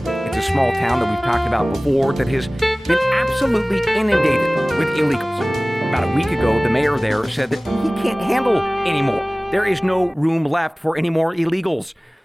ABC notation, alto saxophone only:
X:1
M:3/4
L:1/8
Q:"Swing" 1/4=142
K:Gdor
V:1 name="Alto saxophone"
E G3 F F- | F z4 z | A c3 B B | A c3 B B |
F A3 G A- | A4 z2 | G6- | G6 |]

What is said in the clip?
It's a small town that we've talked about before that has been absolutely inundated with illegals. About a week ago, the mayor there said that he can't handle anymore. There is no room left for any more illegals.